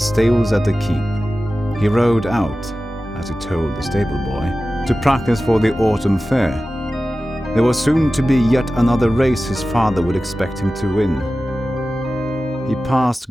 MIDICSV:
0, 0, Header, 1, 2, 480
1, 0, Start_track
1, 0, Key_signature, -3, "minor"
1, 0, Tempo, 1023891
1, 819, Time_signature, 3, 2, 24, 8
1, 1300, Tempo, 1041667
1, 4180, Tempo, 1073345
1, 4660, Tempo, 1109057
1, 5941, End_track
2, 0, Start_track
2, 0, Title_t, "Pipe organ"
2, 0, Program_c, 0, 19
2, 0, Note_on_c, 0, 32, 67
2, 0, Note_on_c, 0, 44, 61
2, 0, Note_on_c, 0, 56, 48
2, 0, Note_on_c, 0, 72, 100
2, 80, Note_off_c, 0, 72, 0
2, 85, Note_off_c, 0, 56, 0
2, 98, Note_on_c, 0, 65, 60
2, 99, Note_on_c, 0, 75, 102
2, 206, Note_off_c, 0, 65, 0
2, 221, Note_on_c, 0, 60, 53
2, 303, Note_off_c, 0, 75, 0
2, 343, Note_on_c, 0, 77, 74
2, 435, Note_off_c, 0, 60, 0
2, 460, Note_on_c, 0, 56, 52
2, 545, Note_off_c, 0, 77, 0
2, 567, Note_off_c, 0, 56, 0
2, 577, Note_on_c, 0, 65, 62
2, 685, Note_off_c, 0, 65, 0
2, 702, Note_on_c, 0, 60, 55
2, 800, Note_off_c, 0, 32, 0
2, 800, Note_off_c, 0, 44, 0
2, 803, Note_off_c, 0, 60, 0
2, 820, Note_on_c, 0, 74, 104
2, 821, Note_on_c, 0, 31, 76
2, 821, Note_on_c, 0, 43, 74
2, 942, Note_on_c, 0, 55, 54
2, 1048, Note_off_c, 0, 55, 0
2, 1063, Note_on_c, 0, 62, 62
2, 1169, Note_off_c, 0, 62, 0
2, 1185, Note_on_c, 0, 59, 59
2, 1398, Note_off_c, 0, 59, 0
2, 1426, Note_on_c, 0, 55, 50
2, 1533, Note_off_c, 0, 55, 0
2, 1550, Note_on_c, 0, 62, 60
2, 1657, Note_off_c, 0, 62, 0
2, 1670, Note_on_c, 0, 59, 57
2, 1770, Note_off_c, 0, 31, 0
2, 1770, Note_off_c, 0, 74, 0
2, 1771, Note_off_c, 0, 43, 0
2, 1772, Note_off_c, 0, 59, 0
2, 1793, Note_on_c, 0, 41, 70
2, 1794, Note_on_c, 0, 79, 116
2, 1795, Note_on_c, 0, 29, 67
2, 1911, Note_on_c, 0, 55, 52
2, 2016, Note_off_c, 0, 55, 0
2, 2026, Note_on_c, 0, 62, 61
2, 2132, Note_off_c, 0, 62, 0
2, 2145, Note_on_c, 0, 59, 51
2, 2246, Note_off_c, 0, 59, 0
2, 2252, Note_off_c, 0, 41, 0
2, 2252, Note_off_c, 0, 79, 0
2, 2253, Note_off_c, 0, 29, 0
2, 2262, Note_on_c, 0, 39, 73
2, 2262, Note_on_c, 0, 77, 120
2, 2264, Note_on_c, 0, 27, 77
2, 2380, Note_on_c, 0, 55, 55
2, 2486, Note_off_c, 0, 55, 0
2, 2502, Note_on_c, 0, 63, 65
2, 2606, Note_off_c, 0, 63, 0
2, 2619, Note_on_c, 0, 60, 65
2, 2830, Note_off_c, 0, 60, 0
2, 2855, Note_on_c, 0, 55, 51
2, 2961, Note_off_c, 0, 55, 0
2, 2975, Note_on_c, 0, 63, 62
2, 3081, Note_off_c, 0, 63, 0
2, 3092, Note_on_c, 0, 60, 56
2, 3194, Note_off_c, 0, 77, 0
2, 3212, Note_on_c, 0, 75, 106
2, 3307, Note_off_c, 0, 60, 0
2, 3332, Note_on_c, 0, 55, 52
2, 3417, Note_off_c, 0, 75, 0
2, 3441, Note_off_c, 0, 55, 0
2, 3454, Note_on_c, 0, 63, 65
2, 3454, Note_on_c, 0, 72, 100
2, 3562, Note_off_c, 0, 63, 0
2, 3572, Note_on_c, 0, 60, 55
2, 3660, Note_off_c, 0, 72, 0
2, 3676, Note_off_c, 0, 60, 0
2, 3677, Note_off_c, 0, 39, 0
2, 3678, Note_off_c, 0, 27, 0
2, 3690, Note_on_c, 0, 74, 100
2, 3691, Note_on_c, 0, 29, 76
2, 3692, Note_on_c, 0, 41, 77
2, 3816, Note_on_c, 0, 56, 54
2, 3925, Note_off_c, 0, 56, 0
2, 3938, Note_on_c, 0, 62, 59
2, 4046, Note_off_c, 0, 62, 0
2, 4057, Note_on_c, 0, 60, 58
2, 4161, Note_off_c, 0, 60, 0
2, 4164, Note_off_c, 0, 29, 0
2, 4164, Note_off_c, 0, 41, 0
2, 4178, Note_on_c, 0, 31, 65
2, 4180, Note_on_c, 0, 43, 67
2, 4302, Note_on_c, 0, 55, 49
2, 4399, Note_off_c, 0, 74, 0
2, 4408, Note_off_c, 0, 55, 0
2, 4418, Note_on_c, 0, 63, 59
2, 4418, Note_on_c, 0, 70, 90
2, 4526, Note_off_c, 0, 63, 0
2, 4539, Note_on_c, 0, 60, 52
2, 4624, Note_off_c, 0, 70, 0
2, 4643, Note_off_c, 0, 60, 0
2, 4645, Note_off_c, 0, 31, 0
2, 4646, Note_off_c, 0, 43, 0
2, 4661, Note_on_c, 0, 31, 69
2, 4661, Note_on_c, 0, 43, 73
2, 4661, Note_on_c, 0, 71, 76
2, 4781, Note_on_c, 0, 55, 50
2, 4886, Note_off_c, 0, 55, 0
2, 4899, Note_on_c, 0, 67, 52
2, 5005, Note_off_c, 0, 67, 0
2, 5018, Note_on_c, 0, 62, 52
2, 5120, Note_off_c, 0, 62, 0
2, 5123, Note_off_c, 0, 31, 0
2, 5123, Note_off_c, 0, 43, 0
2, 5123, Note_off_c, 0, 71, 0
2, 5138, Note_on_c, 0, 36, 68
2, 5138, Note_on_c, 0, 48, 70
2, 5138, Note_on_c, 0, 72, 82
2, 5260, Note_on_c, 0, 55, 46
2, 5367, Note_off_c, 0, 55, 0
2, 5382, Note_on_c, 0, 67, 54
2, 5489, Note_off_c, 0, 67, 0
2, 5503, Note_on_c, 0, 63, 52
2, 5718, Note_off_c, 0, 63, 0
2, 5742, Note_on_c, 0, 55, 43
2, 5849, Note_off_c, 0, 55, 0
2, 5865, Note_on_c, 0, 67, 48
2, 5941, Note_off_c, 0, 36, 0
2, 5941, Note_off_c, 0, 48, 0
2, 5941, Note_off_c, 0, 67, 0
2, 5941, Note_off_c, 0, 72, 0
2, 5941, End_track
0, 0, End_of_file